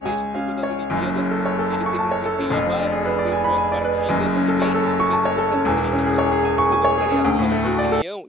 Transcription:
0.05 0.88 C#2 medium
0.05 0.51 G#5 medium
0.35 0.57 C#4 medium
0.35 0.80 F5 medium
0.63 0.91 C#5 medium
0.90 2.48 F#1 medium
0.90 2.49 F#2 medium
1.04 1.26 C#3 medium
1.18 1.40 C#4 medium
1.31 1.53 A4 medium
1.46 1.67 C#5 medium
1.59 1.80 A4 medium
1.73 1.94 A5 medium
1.86 2.08 C#6 medium
1.99 2.21 A5 medium
2.11 2.34 C#5 medium
2.26 2.47 A4 medium
2.39 2.52 C#4 medium
2.50 4.06 F1 medium
2.50 4.06 F2 loud
2.66 2.87 F3 medium
2.79 3.00 D4 medium
2.92 3.13 G#4 medium
3.05 3.27 B4 medium
3.19 3.40 D5 medium
3.32 3.53 G#5 medium
3.44 3.66 B5 loud
3.58 3.79 G#5 medium
3.72 3.93 D5 medium
3.84 4.05 B4 medium
3.97 4.11 G#4 medium
4.09 5.61 F#1 medium
4.09 5.62 F#2 loud
4.23 4.44 C#3 medium
4.36 4.57 C#4 medium
4.48 4.69 A4 medium
4.62 4.83 C#5 medium
4.75 4.95 A4 medium
4.87 5.08 A5 medium
5.00 5.21 C#6 loud
5.13 5.34 A5 medium
5.25 5.47 C#5 medium
5.38 5.60 A4 medium
5.52 5.66 C#4 medium
5.65 7.20 E1 loud
5.65 7.21 E2 loud
5.80 6.01 E3 medium
5.93 6.14 C#4 medium
6.05 6.27 G#4 medium
6.18 6.40 C#5 medium
6.32 6.53 G#4 medium
6.45 6.66 G#5 medium
6.58 6.80 C#6 loud
6.72 6.93 G#5 loud
6.85 7.06 C#5 loud
6.98 7.19 G#4 loud
7.11 7.25 C#4 medium
7.25 8.02 D2 loud
7.39 7.60 A2 medium
7.52 7.73 A3 medium
7.65 7.87 F#4 loud
7.79 8.00 D5 loud
7.92 8.02 A4 loud

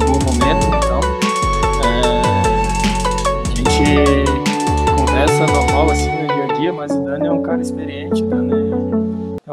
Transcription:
0.00 0.19 D2 loud
0.00 0.38 D3 medium
0.00 0.38 D4 medium
0.00 3.61 F#4 medium
0.00 0.37 A4 medium
0.00 0.39 A4 medium
0.00 0.39 A5 medium
0.00 closed hi-hat soft
0.07 closed hi-hat medium
0.14 closed hi-hat medium
0.21 0.40 D2 loud
0.21 closed hi-hat medium
0.21 open hi-hat medium
0.28 closed hi-hat medium
0.32 closed hi-hat medium
0.34 closed hi-hat medium
0.41 0.61 F#1 loud
0.41 0.71 A2 loud
0.41 0.71 C#3 loud
0.41 0.71 F#3 loud
0.41 3.62 F#3 medium
0.41 3.62 A4 medium
0.41 3.62 C#5 medium
0.41 0.71 C#5 medium
0.41 0.79 A5 loud
0.41 0.70 C#6 medium
0.41 closed hi-hat medium
0.61 0.94 A1 loud
0.61 closed hi-hat medium
0.72 0.80 D5 medium
0.72 0.80 D6 medium
0.82 0.98 C#5 medium
0.82 0.98 C#6 medium
0.82 closed hi-hat medium
0.92 1.12 C#2 loud
1.02 1.60 B4 medium
1.02 1.59 B5 medium
1.02 closed hi-hat medium
1.22 1.79 C#6 medium
1.22 finger snap medium
1.22 snare loud
1.22 closed hi-hat medium
1.29 closed hi-hat medium
1.36 closed hi-hat medium
1.42 1.62 F#1 loud
1.42 closed hi-hat medium
1.53 closed hi-hat soft
1.63 2.21 F#1 loud
1.63 1.79 A4 medium
1.63 1.79 A5 medium
1.63 closed hi-hat medium
1.73 closed hi-hat medium
1.83 2.00 B4 medium
1.83 1.99 B5 medium
1.83 2.02 B5 medium
1.83 closed hi-hat medium
2.03 2.20 A4 medium
2.03 2.19 A5 loud
2.03 3.21 A5 loud
2.03 closed hi-hat medium
2.24 2.43 F#2 loud
2.24 2.40 B4 medium
2.24 2.40 B5 medium
2.24 closed hi-hat medium
2.44 3.41 F#1 loud
2.44 3.01 A4 medium
2.44 3.01 A5 medium
2.44 closed hi-hat medium
2.64 closed hi-hat soft
2.69 closed hi-hat medium
2.75 closed hi-hat medium
2.80 closed hi-hat medium
2.84 finger snap medium
2.84 snare loud
2.84 closed hi-hat medium
2.90 closed hi-hat medium
2.95 closed hi-hat medium
3.00 closed hi-hat medium
3.05 3.21 B4 medium
3.05 3.21 B5 medium
3.05 closed hi-hat medium
3.11 closed hi-hat medium
3.18 closed hi-hat medium
3.25 3.42 C#5 medium
3.25 3.41 C#6 medium
3.25 closed hi-hat medium
3.45 3.65 F#1 loud
3.45 closed hi-hat medium
3.56 closed hi-hat medium
3.65 3.85 D2 loud
3.65 3.95 A2 medium
3.65 3.95 D3 loud
3.65 6.87 D3 medium
3.65 3.95 F#3 loud
3.65 6.87 D4 medium
3.65 6.87 F#4 medium
3.65 6.87 A4 medium
3.65 3.95 A4 medium
3.65 4.04 F#5 loud
3.65 3.95 A5 loud
3.65 closed hi-hat medium
3.86 4.35 D2 loud
3.86 closed hi-hat medium
3.96 4.04 D5 medium
3.96 4.04 D6 medium
4.06 4.23 C#5 medium
4.06 4.22 C#6 medium
4.06 closed hi-hat medium
4.26 4.84 B4 medium
4.26 4.83 B5 medium
4.26 closed hi-hat medium
4.46 5.04 A5 medium
4.46 finger snap medium
4.46 snare loud
4.46 closed hi-hat medium
4.53 closed hi-hat medium
4.60 closed hi-hat medium
4.67 4.86 D2 loud
4.67 closed hi-hat medium
4.77 closed hi-hat soft
4.87 5.29 D2 loud
4.87 5.04 A4 medium
4.87 5.03 A5 medium
4.87 closed hi-hat medium
4.98 closed hi-hat medium
5.07 5.24 B4 medium
5.07 5.26 G#5 medium
5.07 5.23 B5 medium
5.07 closed hi-hat medium
5.27 5.47 D3 loud
5.27 5.44 A4 medium
5.27 6.45 F#5 loud
5.27 5.44 A5 loud
5.27 closed hi-hat medium
5.48 5.67 D2 loud
5.48 5.64 B4 medium
5.48 5.64 B5 medium
5.48 closed hi-hat medium
5.55 closed hi-hat medium
5.61 closed hi-hat soft
5.68 6.07 D2 loud
5.68 6.26 A4 medium
5.68 6.25 A5 medium
5.68 closed hi-hat medium
5.88 closed hi-hat soft
5.99 closed hi-hat medium
6.29 6.45 B4 medium
6.29 6.45 B5 medium
6.49 6.88 A4 medium
6.49 6.87 A5 medium
6.90 9.38 F#2 medium
6.90 9.38 F#3 medium
6.90 9.38 C#4 medium
6.90 7.19 C#4 medium
6.90 9.38 A4 medium
6.90 7.19 C#5 medium
7.21 7.29 D4 medium
7.21 7.28 D5 medium
7.30 7.47 C#4 medium
7.30 7.47 C#5 medium
7.51 8.08 B3 medium
7.51 8.08 B4 medium
8.11 8.28 A3 medium
8.11 8.27 A4 medium
8.32 8.48 B3 medium
8.32 8.48 B4 medium
8.52 8.68 A3 medium
8.52 8.68 A4 loud
8.72 8.89 B3 medium
8.72 8.88 B4 medium
8.92 9.38 A3 medium
8.92 9.38 A4 medium

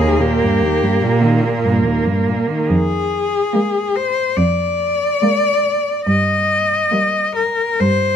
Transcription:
0.00 0.23 D#3 soft
0.00 2.67 A#3 soft
0.00 0.23 G#4 medium
0.21 0.43 A#2 soft
0.21 1.43 G4 medium
0.42 0.63 G2 soft
0.62 0.83 D#2 soft
0.82 1.02 G2 soft
1.03 1.71 A#2 medium
1.03 1.24 A#2 soft
1.23 1.45 D#3 soft
1.44 1.65 A#2 soft
1.63 1.86 G2 soft
1.85 2.07 D#2 soft
2.06 2.29 G2 soft
2.27 2.50 A#2 soft
2.48 2.70 D#3 soft
2.69 3.37 F2 medium
2.69 3.97 G#4 medium
3.53 4.17 G#3 soft
3.53 4.16 A#3 soft
3.96 4.38 C5 medium
4.37 5.05 F2 soft
4.37 6.06 D5 medium
5.22 5.86 G#3 soft
5.22 5.86 A#3 soft
6.06 6.74 G2 soft
6.06 7.33 D#5 medium
6.91 7.59 G3 soft
6.91 7.59 A#3 soft
7.36 7.81 A#4 medium
7.79 8.15 G2 soft
7.79 8.15 C5 medium

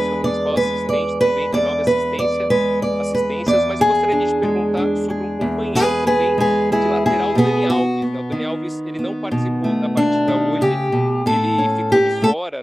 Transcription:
0.00 1.52 E2 medium
0.00 0.55 G#3 medium
0.00 3.43 D4 medium
0.00 3.44 G#4 medium
0.00 0.23 B4 loud
0.24 0.56 D5 loud
0.56 2.49 G#3 medium
0.56 0.88 B4 loud
0.89 1.20 D5 medium
1.21 1.53 B4 loud
1.53 3.45 E2 medium
1.53 1.86 D5 loud
1.87 2.18 B4 loud
2.19 2.50 D5 loud
2.50 3.43 G#3 medium
2.50 2.82 B4 loud
2.82 3.14 D5 medium
3.15 3.47 B4 medium
3.46 5.40 E2 medium
3.46 3.80 D5 loud
3.81 5.09 G#4 loud
4.12 4.76 D4 medium
4.43 6.37 G#3 medium
4.77 7.32 D4 soft
5.10 5.74 G#4 soft
5.41 7.36 E2 medium
5.75 6.06 G#4 medium
5.75 6.06 B4 loud
6.07 6.39 G#4 medium
6.07 6.39 B4 loud
6.38 7.31 G#3 medium
6.38 6.71 G#4 medium
6.38 6.71 B4 medium
6.72 7.04 E4 medium
6.72 7.04 G#4 medium
7.06 7.37 E4 medium
7.06 7.37 G#4 medium
7.35 8.33 B2 medium
7.35 7.69 B3 medium
7.35 7.69 G#4 medium
7.70 8.01 F#4 loud
8.02 8.97 B3 soft
8.32 10.27 D#3 medium
8.99 9.96 B3 soft
9.31 10.61 B2 medium
9.64 11.22 A3 soft
9.97 10.61 D4 loud
10.28 10.60 D#3 medium
10.61 10.92 C#3 medium
10.61 11.26 G4 loud
10.92 11.25 B2 medium
11.26 12.35 A2 medium
11.26 11.91 A4 loud
11.58 12.35 C#4 soft
11.92 12.23 G4 loud
12.22 12.35 A3 medium
12.22 12.35 A4 loud

